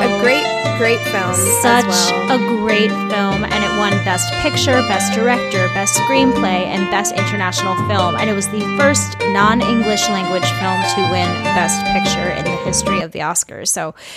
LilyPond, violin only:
\new Staff \with { instrumentName = "Violin" } { \time 4/4 \key d \minor \tempo 4 = 148 d''8 f''8 e''4 d''4 c''4 | bes'2. r4 | d''8 d''4. f''4. f''8 | g''8 c''4 d''2 r8 |
r1 | r1 | f''4 f''4 a''8 g''4 f''8 | a''8 g''2 r4. | }